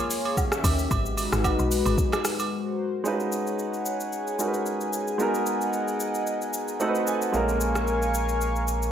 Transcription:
Already playing: analog synth pad A#3 F4 G#4 C#5
0.10 open hi-hat, shaker
0.25 high agogo
0.37 analog synth pad D#3 C#4 G4 E5, kick, low woodblock, shaker
0.52 cross-stick, shaker
0.64 log drum bass D#2, kick, open hi-hat, high agogo, shaker
0.79 shaker
0.91 log drum bass G#1, analog synth pad G#3 D#4 F#4 B4, kick, high agogo, shaker
1.06 shaker
1.17 open hi-hat, high agogo, shaker
1.33 log drum bass G#1, cross-stick, shaker
1.44 kick, high agogo, low woodblock, shaker
1.59 log drum bass B1, shaker
1.71 open hi-hat, shaker
1.86 log drum bass G#1, high agogo, shaker
1.98 kick, shaker
2.12 cross-stick, high agogo, shaker
2.25 cross-stick, open hi-hat, shaker
2.39 high agogo, shaker
2.52 analog synth pad F#4 A#4 C5
3.04 grand piano G#3 C#4 D#4 F4, analog synth pad G#4 C#5 F#5 G#5, shaker
3.08 grand piano B4
3.13 grand piano F#4
3.20 shaker
3.32 shaker
3.47 shaker
3.59 shaker
3.74 shaker
3.86 shaker
4.00 shaker
4.12 shaker
4.27 shaker
4.39 grand piano G#3 C#4 D#4 F#4 A#4, shaker
4.47 grand piano B4
4.54 shaker
4.66 shaker
4.81 shaker
4.93 shaker
5.08 shaker
5.18 grand piano G#3 B3 D#4 F#4, analog synth pad D#5 F#5, shaker
5.22 grand piano A#4
5.34 shaker
5.46 shaker
5.61 shaker
5.73 shaker
5.88 shaker
6.00 shaker
6.15 shaker
6.27 shaker
6.42 shaker
6.53 shaker
6.68 shaker
6.80 grand piano A3 C4 D#4 F#4 A4 F#5, analog synth pad A4 D#5 F#5 A5, shaker
6.88 grand piano B4
6.95 shaker
7.07 grand piano G#5, shaker
7.22 shaker
7.32 sub bass A#1, grand piano G#3 A#3 C#4 F4, analog synth pad A#4 F5 G#5 C#6, shaker
7.36 grand piano A#4
7.49 shaker
7.61 shaker
7.75 cross-stick, shaker
7.87 shaker
8.02 shaker
8.14 shaker
8.29 shaker
8.41 shaker
8.56 shaker
8.68 shaker
8.82 shaker

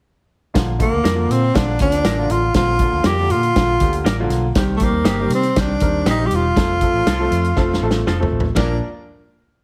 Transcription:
0.54 fingered electric bass A#1, grand piano D3 F3 A#3 F4, kick, snare, closed hi-hat
0.79 grand piano D3 F3 A#3 F4, tenor saxophone A#3, kick, closed hi-hat
0.92 fingered electric bass D2
1.04 fingered electric bass F2, clean electric guitar F4 A#4 D5, snare, closed hi-hat
1.15 grand piano D3 F3 A#3 F4
1.29 fingered electric bass A#2, tenor saxophone C4, closed hi-hat
1.54 fingered electric bass A#1, grand piano D3 F3 A#3 F4, tenor saxophone D4, kick, snare, closed hi-hat
1.79 fingered electric bass D2, grand piano D3 F3 A#3 C4, tenor saxophone D4, kick, closed hi-hat
1.92 closed hi-hat
2.04 fingered electric bass A1, clean electric guitar F4 A#4 D5, snare, closed hi-hat
2.18 grand piano D3 F3 A#3 F4
2.30 fingered electric bass A1, tenor saxophone F4, closed hi-hat
2.54 fingered electric bass A#1, grand piano D3 F3 A#3 C4, tenor saxophone F4, kick, snare, closed hi-hat
2.79 grand piano D3 F3 A#3 F4, kick, closed hi-hat
2.92 fingered electric bass D2
3.04 fingered electric bass F2, clean electric guitar F4 A#4 D5, tenor saxophone G4, snare, closed hi-hat
3.19 grand piano D3 F3 A#3 F4
3.30 fingered electric bass A#2, tenor saxophone F4, closed hi-hat
3.43 closed hi-hat
3.56 fingered electric bass A#1, grand piano D3 F3 A#3 F4, kick, snare, closed hi-hat
3.80 fingered electric bass D2, grand piano D3 F3 A#3 G4, kick, closed hi-hat
3.93 closed hi-hat
4.05 fingered electric bass A1, clean electric guitar F4 A#4 D5, snare, closed hi-hat
4.19 grand piano D3 F3 A#3 F4
4.30 fingered electric bass B1, snare, closed hi-hat
4.55 grand piano D#3 G3 C4 G4, kick, snare, closed hi-hat
4.77 tenor saxophone A3, kick, closed hi-hat
4.81 grand piano D#3 G3 C4 G4, tenor saxophone A#3
4.92 fingered electric bass D#2
5.04 fingered electric bass G1, clean electric guitar D#4 G4 C5, snare, closed hi-hat
5.20 grand piano D#3 G3 C4 G4
5.29 fingered electric bass C3, closed hi-hat
5.35 tenor saxophone C4
5.43 closed hi-hat
5.56 fingered electric bass C2, grand piano D#3 G3 C4 G4, kick, snare, closed hi-hat
5.60 tenor saxophone D4
5.80 fingered electric bass D#2, grand piano D#3 G3 C4 A#4, kick, closed hi-hat
6.05 fingered electric bass A#1, clean electric guitar D#4 G4 C5, snare, closed hi-hat
6.10 tenor saxophone D#4
6.18 grand piano D#3 G3 C4 G4
6.26 tenor saxophone G4
6.31 fingered electric bass E1, closed hi-hat
6.35 tenor saxophone F4
6.56 fingered electric bass F1, grand piano F3 A3 C4 A4, kick, snare, closed hi-hat
6.81 grand piano F3 A3 C4 A4, kick, closed hi-hat
6.94 fingered electric bass A1
7.06 fingered electric bass C2, clean electric guitar F4 A4 C5, snare, closed hi-hat
7.20 grand piano F3 A3 C4 A4
7.31 fingered electric bass F2, closed hi-hat
7.44 closed hi-hat
7.56 fingered electric bass F1, grand piano F3 A3 C4 A4, kick, snare
7.74 snare
7.81 fingered electric bass A1, grand piano F3 A3 C4 A4
7.91 snare
8.06 fingered electric bass F1, clean electric guitar F4 A4 C5, snare
8.20 grand piano F3 A3 C4 A4, floor tom
8.31 fingered electric bass A1
8.40 floor tom
8.56 fingered electric bass A#1, grand piano F3 A#3 D4 A#4, tenor saxophone D4, clean electric guitar F4 A#4 D5, kick, snare, ride bell

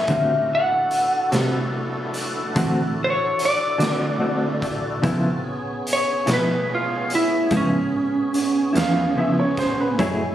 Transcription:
Already playing: lead electric guitar E5
0.07 cello D3, clean electric guitar D3 A3 C4 F#4, tonewheel organ C#4 F4 G4 A#4, kick, closed hi-hat
0.49 tonewheel organ D4 E4 F#4 A4
0.55 lead electric guitar F#5
0.91 closed hi-hat
1.32 cello C3, clean electric guitar A3 C4 F#4, snare, closed hi-hat
2.14 closed hi-hat
2.55 clean electric guitar D3 A3 C4 F#4, cello E3, kick, closed hi-hat
3.04 lead electric guitar C#5
3.39 closed hi-hat
3.45 lead electric guitar D5
3.78 cello D3, clean electric guitar A3 C4 F#4, closed hi-hat
3.83 snare
4.18 clean electric guitar D3 A3 C4 F#4
4.62 kick, closed hi-hat
5.02 clean electric guitar C#3 F3 B3 E4, cello C#3, tonewheel organ C4 F4 F#4 A4, kick, closed hi-hat
5.44 tonewheel organ B3 C#4 G#4
5.87 closed hi-hat
5.93 lead electric guitar C#5
6.26 cello B2, clean electric guitar F3 B3 E4, snare, closed hi-hat
6.33 lead electric guitar B4
6.75 lead electric guitar F4
7.10 closed hi-hat
7.15 lead electric guitar E4
7.51 cello G#2, clean electric guitar C#3 F3 B3 E4, kick, closed hi-hat
7.57 lead electric guitar C#4
8.34 closed hi-hat
8.73 cello E2, clean electric guitar F3 B3 E4, closed hi-hat
8.77 upright piano F5, snare
9.15 clean electric guitar C#3 F3 B3 E4, upright piano E5
9.39 upright piano C#5
9.57 upright piano C5, kick, snare, closed hi-hat
9.81 upright piano B4
9.97 cello F#2, clean electric guitar F#3 A3 E4 G#4, tonewheel organ G#3 A3 C#4 E4, upright piano C#5, kick, closed hi-hat

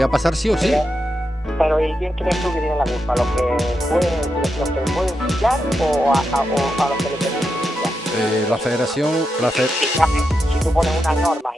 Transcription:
Already playing: sub bass A1, felt piano B3 C#4 E4 G#4
0.09 flute B5
0.50 felt piano B3 C#4 E4, flute F#5
0.54 felt piano A4
0.61 snare
0.83 flute F#5
1.44 sub bass A1, felt piano A3 C#4 E4
1.48 felt piano G#4
1.80 flute A5
1.89 flute A5
2.20 felt piano A3 C#4 E4, flute A5
2.24 felt piano F#4
2.32 snare
2.85 felt piano A3 C#4 E4 B4, snare
3.15 sub bass D2, felt piano A3 B3 E4, supersaw synth D4 A4 B4 E5 F#5, flute C#6, kick, snare, closed hi-hat, riser
3.19 felt piano F#4
3.38 closed hi-hat
3.50 supersaw synth D4 A4 B4 E5 F#5, flute B5
3.59 kick, snare, closed hi-hat
3.80 supersaw synth D4 A4 B4 E5 F#5, open hi-hat
3.90 felt piano A3 B3 E4 A4
4.02 kick, snare, closed hi-hat
4.23 closed hi-hat
4.35 supersaw synth D4 A4 B4 E5 F#5, flute A5
4.44 kick, snare, closed hi-hat
4.56 supersaw synth D4 A4 B4 E5 F#5
4.66 sub bass D2, closed hi-hat
4.85 sub bass B1, felt piano A3 C#4 D4 F#4, flute B5, kick, snare, closed hi-hat
5.08 closed hi-hat
5.20 supersaw synth B3 B4 C#5 D5 A5, flute E6
5.29 flute E6, kick, snare, closed hi-hat
5.51 supersaw synth B3 B4 C#5 D5 A5, open hi-hat
5.61 felt piano A3 D4 E4
5.72 kick, snare, closed hi-hat
5.93 sub bass F#1, closed hi-hat
6.05 supersaw synth B3 B4 C#5 D5 C#6
6.14 kick, snare, closed hi-hat
6.36 sub bass A1, supersaw synth A3 A4 B4 C#5 B5, closed hi-hat
6.55 sub bass A1, supersaw synth A3 A4 B4 C#5 G#5, felt piano B3 C#4 E4, flute C#6, kick, snare, closed hi-hat
6.59 felt piano G#4
6.78 snare, closed hi-hat
6.90 supersaw synth A3 A4 B4 C#5 G#5, flute B5
7.00 kick, snare, closed hi-hat
7.21 supersaw synth A3 A4 B4 C#5 G#5, snare, open hi-hat
7.31 felt piano B3 C#4 E4, flute F#5
7.35 felt piano A4
7.40 supersaw synth A3 A4 G#5, felt piano B3 C#4 E4, flute C#6, kick, snare, closed hi-hat
7.44 felt piano G#4
7.63 snare, closed hi-hat
7.75 supersaw synth A3 A4 B4 C#5 G#5, flute B5
7.85 kick, snare, closed hi-hat
8.06 sub bass A1, supersaw synth A3 A4 B4 C#5 G#5, snare, closed hi-hat
8.16 felt piano B3 C#4 E4 A4, flute F#5
8.27 supersaw synth A3 A4 B4 C#5 G#5
8.60 supersaw synth A3 A4 B4 C#5 G#5
8.70 supersaw synth A3 A4 B4 C#5 G#5
9.03 supersaw synth A3 A4 B4 C#5 G#5
9.12 supersaw synth A3 A4 B4 C#5 G#5, reverse cymbal
9.34 supersaw synth A3 A4 B4 C#5 G#5
9.55 supersaw synth A3 A4 B4 C#5 G#5, snare
9.69 snare
9.76 supersaw synth A3 A4 B4 C#5 G#5
9.83 snare
9.98 sub bass D2, supersaw synth D4 A4 B4 E5 F#5, flute C#6, kick, closed hi-hat, crash
10.19 closed hi-hat
10.31 supersaw synth D4 A4 B4 E5 F#5, flute B5, kick
10.40 closed hi-hat
10.61 supersaw synth D4 A4 B4 E5, kick, open hi-hat
10.83 snare, closed hi-hat
11.04 closed hi-hat
11.16 supersaw synth D4 A4 B4 E5 F#5, flute A5
11.25 closed hi-hat
11.37 supersaw synth D4 A4 B4

